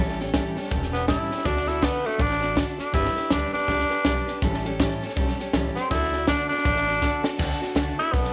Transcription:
Already playing: upright bass A1, steel-string acoustic guitar A2 E3 G3
0.00 steel-string acoustic guitar C#4 G4 A4
0.08 snare
0.19 steel-string acoustic guitar G3 C#4 G4 A4, snare
0.34 steel-string acoustic guitar A2 E3 G3 C#4 G4 A4, kick, snare, hi-hat pedal
0.56 steel-string acoustic guitar G3 C#4 G4 A4, muted upright bass stroke, snare
0.64 snare
0.70 upright bass E1, steel-string acoustic guitar G3 C#4 G4 A4, kick, snare
0.82 snare
0.93 steel-string acoustic guitar G3 C#4 G4 A4, tenor saxophone B3, snare
1.07 steel-string acoustic guitar A2 E3 G3 C#4 G4 A4, tenor saxophone E4, kick, snare, hi-hat pedal
1.30 steel-string acoustic guitar G3 C#4 G4 A4, muted upright bass stroke, snare
1.38 snare
1.44 upright bass D2, steel-string acoustic guitar D3 A3 D4 F#4 A4, tenor saxophone D4, kick, snare
1.56 snare
1.66 steel-string acoustic guitar D4 F#4 A4, tenor saxophone E4, snare
1.82 steel-string acoustic guitar D3 A3 D4 F#4 A4, tenor saxophone B3, kick, snare, hi-hat pedal
2.04 tenor saxophone A3, steel-string acoustic guitar D4 F#4 A4, muted upright bass stroke, snare
2.18 upright bass A1, steel-string acoustic guitar A3 D4 F#4 A4, tenor saxophone D4, kick, snare
2.30 snare
2.41 steel-string acoustic guitar D4 F#4 A4, snare
2.55 steel-string acoustic guitar D3 A3 D4 F#4 A4, kick, snare, hi-hat pedal
2.78 tenor saxophone D4, steel-string acoustic guitar D4 F#4 A4, muted upright bass stroke, snare
2.92 upright bass G1, steel-string acoustic guitar G3 D4 G4 B4, tenor saxophone E4, kick, snare
3.05 snare
3.14 steel-string acoustic guitar D4 G4 B4, snare
3.30 upright bass D2, steel-string acoustic guitar G3 D4 G4 B4, tenor saxophone D4, kick, snare, hi-hat pedal
3.52 tenor saxophone D4, steel-string acoustic guitar D4 G4 B4, snare
3.67 upright bass C#2, steel-string acoustic guitar G3 D4 G4 B4, kick, snare
3.79 snare
3.89 steel-string acoustic guitar D4 G4 B4, muted upright bass stroke, snare
4.05 upright bass B1, steel-string acoustic guitar G3 D4 G4 B4, kick, snare, hi-hat pedal
4.26 steel-string acoustic guitar D4 G4 B4, snare
4.42 upright bass A1, steel-string acoustic guitar A2 E3 G3 C#4 G4 A4, kick, snare
4.53 snare
4.64 steel-string acoustic guitar G3 C#4 G4 A4, snare
4.80 steel-string acoustic guitar A2 E3 G3 C#4 G4 A4, kick, snare, hi-hat pedal
5.01 steel-string acoustic guitar G3 C#4 G4 A4, muted upright bass stroke, snare
5.09 snare
5.16 upright bass B1, steel-string acoustic guitar G3 C#4 G4 A4, kick, snare
5.28 snare
5.39 steel-string acoustic guitar G3 C#4 G4 A4, snare
5.53 upright bass C#2, steel-string acoustic guitar A2 E3 G3 C#4 G4 A4, kick, snare, hi-hat pedal
5.75 steel-string acoustic guitar G3 C#4 G4 A4, tenor saxophone C4, snare
5.90 upright bass D2, steel-string acoustic guitar D3 A3 D4 F#4 A4, tenor saxophone E4, kick, snare
6.03 snare
6.13 steel-string acoustic guitar F#4 A4, snare
6.17 steel-string acoustic guitar D4
6.27 steel-string acoustic guitar D3 A3 D4 F#4 A4, tenor saxophone D4, kick, snare, hi-hat pedal
6.49 tenor saxophone D4, steel-string acoustic guitar F#4 A4, muted upright bass stroke, snare
6.53 steel-string acoustic guitar D4
6.58 snare
6.65 upright bass A1, steel-string acoustic guitar A3 D4 F#4 A4, kick, snare
6.76 snare
6.87 steel-string acoustic guitar D4 F#4 A4, snare
7.01 steel-string acoustic guitar D3 A3 D4 F#4 A4, kick, snare, hi-hat pedal
7.23 steel-string acoustic guitar D4 F#4 A4, muted upright bass stroke, snare
7.38 upright bass D2, steel-string acoustic guitar D3 A3 D4 F#4 A4, kick, snare, crash
7.50 snare
7.59 steel-string acoustic guitar D4 F#4 A4, muted upright bass stroke, snare
7.75 upright bass C#2, steel-string acoustic guitar D3 A3 D4 F#4 A4, snare, hi-hat pedal
7.97 steel-string acoustic guitar D4 F#4 A4, tenor saxophone E4, muted upright bass stroke, snare
8.12 upright bass B1, steel-string acoustic guitar A3 D4 F#4 A4, tenor saxophone B3, kick, snare
8.24 snare

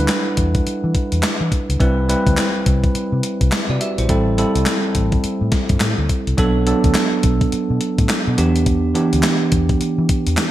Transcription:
Already playing: tine electric piano G3 D4 E4 B4
0.08 snare, clap, closed hi-hat
0.37 fingered electric bass E2, kick, closed hi-hat
0.55 kick, closed hi-hat
0.67 muted fingered electric bass stroke, closed hi-hat
0.84 fingered electric bass E3
0.95 kick, closed hi-hat
1.12 fingered electric bass E2, closed hi-hat
1.23 snare, clap, closed hi-hat
1.41 fingered electric bass E3
1.52 kick, closed hi-hat
1.69 fingered electric bass C#2, closed hi-hat
1.80 fingered electric bass C2, tine electric piano G3 C4 E4 B4, kick, closed hi-hat
2.09 tine electric piano G3 C4 E4 B4, closed hi-hat
2.27 fingered electric bass D2, kick, closed hi-hat
2.37 snare, clap, closed hi-hat
2.66 fingered electric bass C2, kick, closed hi-hat
2.84 kick, closed hi-hat
2.95 muted fingered electric bass stroke, closed hi-hat
3.12 fingered electric bass C3
3.23 closed hi-hat
3.41 fingered electric bass C2, kick, closed hi-hat
3.52 snare, clap, closed hi-hat
3.69 fingered electric bass C3, tine electric piano F#4 D5
3.81 tine electric piano G4 E5, closed hi-hat
3.98 fingered electric bass A#1, tine electric piano E4 C5, closed hi-hat
4.09 fingered electric bass A1, tine electric piano G3 C4 E4 A4, kick, closed hi-hat
4.38 tine electric piano G3 C4 E4 A4, closed hi-hat
4.55 fingered electric bass C2, closed hi-hat
4.66 snare, clap, closed hi-hat
4.95 fingered electric bass A1, kick, closed hi-hat
5.12 kick, closed hi-hat
5.24 muted fingered electric bass stroke, closed hi-hat
5.41 fingered electric bass A2
5.52 kick, snare, closed hi-hat
5.69 fingered electric bass G2, kick, closed hi-hat
5.80 fingered electric bass A2, snare, clap, closed hi-hat
5.98 fingered electric bass D2
6.09 kick, closed hi-hat
6.27 fingered electric bass C2, closed hi-hat
6.38 fingered electric bass B1, tine electric piano F#3 B3 D4 A4, kick, closed hi-hat
6.66 tine electric piano F#3 B3 D4 A4, closed hi-hat
6.84 fingered electric bass D2, kick, closed hi-hat
6.95 snare, clap, closed hi-hat
7.23 fingered electric bass B1, kick, closed hi-hat
7.41 kick, closed hi-hat
7.52 muted fingered electric bass stroke, closed hi-hat
7.70 fingered electric bass B2
7.81 closed hi-hat
7.98 fingered electric bass A2, kick, closed hi-hat
8.09 snare, clap, closed hi-hat
8.27 fingered electric bass B2
8.38 fingered electric bass E2, tine electric piano E3 B3 D4 G4, closed hi-hat
8.56 closed hi-hat
8.66 kick, closed hi-hat
8.95 tine electric piano E3 B3 D4 G4, closed hi-hat
9.13 fingered electric bass D2, closed hi-hat
9.23 snare, clap, closed hi-hat
9.52 fingered electric bass E2, kick, closed hi-hat
9.69 kick, closed hi-hat
9.81 muted fingered electric bass stroke, closed hi-hat
9.98 fingered electric bass E3
10.09 kick, closed hi-hat
10.27 fingered electric bass E2, closed hi-hat
10.37 snare, clap, closed hi-hat

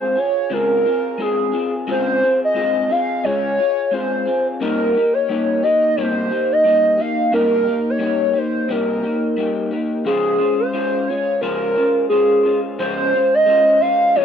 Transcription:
Already playing: clean electric guitar G#3 C4 F4 G#4, soft synth lead C5
0.15 clean electric guitar F4 G#4, soft synth lead C#5
0.50 clean electric guitar C#3 G#3 C4 F4 G#4, soft synth lead A#4
0.84 clean electric guitar C4 F4 G#4
1.18 clean electric guitar G#3 C4 F4 G#4, soft synth lead G#4
1.52 clean electric guitar C4 F4 G#4
1.87 clean electric guitar C#3 G#3 C4 F4 G#4, soft synth lead C5
2.22 clean electric guitar C4 F4 G#4
2.44 soft synth lead D#5
2.54 clean electric guitar G#3 C4 F4 G#4
2.89 clean electric guitar C4 F4 G#4, soft synth lead F5
3.24 clean electric guitar C#3 G#3 F4 G#4, soft synth lead C#5
3.58 clean electric guitar F4 G#4
3.91 clean electric guitar G#3 C4 F4 G#4, soft synth lead C5
4.25 clean electric guitar C4 F4 G#4
4.60 clean electric guitar C3 G3 A#3 D#4 G4, soft synth lead A#4
4.95 clean electric guitar A#3 D#4 G4
5.14 soft synth lead C#5
5.29 clean electric guitar G3 A#3 D#4 G4
5.63 clean electric guitar A#3 D#4 G4, soft synth lead D#5
5.96 clean electric guitar C3 G3 A#3 D#4 G4, soft synth lead C5
6.29 clean electric guitar A#3 D#4 G4
6.52 soft synth lead D#5
6.64 clean electric guitar G3 A#3 D#4 G4
6.97 clean electric guitar A#3 D#4 G4, soft synth lead F5
7.32 clean electric guitar C3 G3 A#3 D#4 G4, soft synth lead A#4
7.66 clean electric guitar A#3 D#4 G4
7.90 soft synth lead C#5
7.99 clean electric guitar G3 A#3 D#4 G4
8.33 clean electric guitar A#3 D#4 G4
8.38 soft synth lead C5
8.68 clean electric guitar C3 G3 A#3 D#4 G4, soft synth lead A#4
9.02 clean electric guitar A#3 D#4 G4
9.37 clean electric guitar G3 A#3 D#4 G4
9.71 clean electric guitar A#3 D#4 G4
10.05 clean electric guitar C#3 F3 G#3 C#4 F4 C5, soft synth lead G#4
10.38 clean electric guitar G#3 C#4 F4 C5
10.60 soft synth lead C5
10.73 clean electric guitar G#3 C#4 F4 C5
11.08 clean electric guitar G#3 C#4 F4, soft synth lead C#5
11.41 clean electric guitar C#3 F3 G#3 C#4 F4 C5, soft synth lead A#4
11.76 clean electric guitar G#3 C#4 F4 C5
12.09 clean electric guitar G#3 C#4 F4 C5, soft synth lead G#4
12.43 clean electric guitar G#3 C#4 F4 C5
12.79 clean electric guitar C#3 F3 G#3 C#4 F4 C5, soft synth lead C5
13.13 clean electric guitar G#3 C#4 F4 C5
13.34 soft synth lead D#5
13.46 clean electric guitar G#3 C#4 F4 C5
13.81 clean electric guitar G#3 C#4 F4 C5, soft synth lead F5
14.15 clean electric guitar C#3 F3 G#3 C#4 F4, soft synth lead C#5

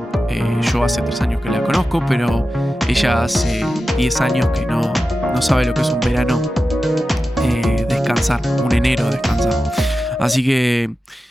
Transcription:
Already playing: analog synth pad D3 G#3 A#3 F4
0.13 analog synth bass A#1, synth stab A#3 G#4 D5, kick
0.40 analog synth bass A#2
0.67 analog synth bass A#1, kick, snare, clap
0.81 synth stab A#3 G#4 D5
0.94 analog synth bass D2
1.21 analog synth bass C#2, analog synth pad C#3 F3, kick
1.47 analog synth bass C#3, synth stab G#3 F4 C#5
1.74 analog synth bass C#2, kick, snare, clap
2.01 analog synth bass C#3
2.27 analog synth bass C#2, synth stab G#3 F4 C#5, kick
2.55 analog synth bass C#3
2.81 analog synth bass C#2, kick, snare, clap
2.95 synth stab G#3 F4 C#5
3.08 analog synth bass E2
3.35 analog synth bass D#2, analog synth pad D#3 F#3 A#3 F4, synth stab F#3 F4 D#5, kick, closed hi-hat, crash
3.49 closed hi-hat
3.62 analog synth bass D#3
3.76 closed hi-hat
3.88 analog synth bass A#1, soft synth lead A#4, kick, snare, clap, closed hi-hat
4.02 closed hi-hat
4.15 analog synth bass D#3, soft synth lead C#5
4.29 synth stab F#3 F4 D#5, closed hi-hat
4.42 analog synth bass D#2, kick, closed hi-hat
4.56 closed hi-hat
4.69 analog synth bass D#3, soft synth lead D#5
4.83 closed hi-hat
4.95 analog synth bass E2, soft synth lead F5, kick, snare, clap, closed hi-hat
5.10 synth stab F#3 F4 D#5, closed hi-hat
5.22 analog synth bass D#2, analog synth pad C#3 B3 D#4, synth stab B3 D#4 C#5, soft synth lead F5
5.37 closed hi-hat
5.49 soft synth lead D#5, kick, closed hi-hat
5.64 closed hi-hat
5.76 analog synth bass D#3, soft synth lead D#5, open hi-hat
5.90 closed hi-hat
6.02 analog synth bass F#1, soft synth lead B4, kick, snare, clap, closed hi-hat
6.17 synth stab B3 D#4 C#5, closed hi-hat
6.29 analog synth bass D#3, soft synth lead A#4, open hi-hat
6.44 closed hi-hat
6.56 analog synth bass D#2, soft synth lead B4, kick, closed hi-hat
6.70 synth stab B3 D#4 C#5, closed hi-hat
6.83 analog synth bass D#3, open hi-hat
6.97 closed hi-hat
7.10 analog synth bass D#2, kick, snare, clap, closed hi-hat
7.24 closed hi-hat
7.36 analog synth bass D2, synth stab B3 D#4 C#5, open hi-hat
7.51 closed hi-hat
7.63 analog synth bass C#2, analog synth pad C#3 F3 G#3 F4, synth stab G#3 F4 C#5, kick, closed hi-hat
7.78 closed hi-hat
7.90 analog synth bass C#3, open hi-hat
8.04 closed hi-hat
8.16 analog synth bass G#1, soft synth lead A#4, kick, snare, clap, closed hi-hat, tambourine
8.31 closed hi-hat
8.44 analog synth bass C#3, soft synth lead C#5, open hi-hat
8.58 synth stab G#3 F4 C#5, closed hi-hat
8.71 analog synth bass C#2, kick, closed hi-hat
8.85 closed hi-hat
8.97 analog synth bass C#3, soft synth lead D#5, open hi-hat
9.12 closed hi-hat
9.24 analog synth bass D#2, soft synth lead F5, kick, snare, clap, closed hi-hat, tambourine
9.38 synth stab G#3 F4 C#5, closed hi-hat
9.51 analog synth bass D2, soft synth lead F5, open hi-hat
9.65 soft synth lead F5, closed hi-hat
9.78 soft synth lead D#5, kick, snare
10.19 soft synth lead C#5
10.31 soft synth lead D#5

